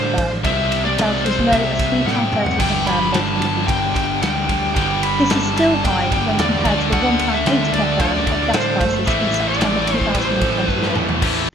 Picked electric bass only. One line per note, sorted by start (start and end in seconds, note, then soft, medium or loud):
0.00 0.16 A2 loud
0.18 0.43 A1 medium
0.45 0.95 C2 loud
0.98 1.49 C2 loud
1.52 2.03 C2 medium
2.06 2.31 A2 loud
2.33 2.58 G2 medium
2.60 3.11 G1 loud
3.13 3.39 G1 loud
3.41 3.66 G1 medium
3.68 3.94 G1 loud
3.95 4.20 G1 medium
4.22 4.47 D2 loud
4.49 4.75 D2 medium
4.76 5.27 G1 loud
5.31 5.81 G1 loud
5.84 6.35 G1 loud
6.38 6.63 E2 loud
6.65 6.90 D2 loud
6.92 7.42 D2 loud
7.46 7.71 D2 loud
7.73 7.98 D2 loud
8.00 8.25 D2 medium
8.27 8.52 D2 medium
8.53 8.78 A2 loud
8.80 9.06 G1 loud
9.07 9.58 A1 loud
9.60 10.11 A1 loud
10.15 10.65 A1 loud
10.68 10.94 G2 loud
10.95 11.20 E2 medium
11.22 11.47 A1 loud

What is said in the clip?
therm and fell to as low as £3.30 per therm later in the week. This is still high when compared to the £1.80 per therm of gas prices in September 2021.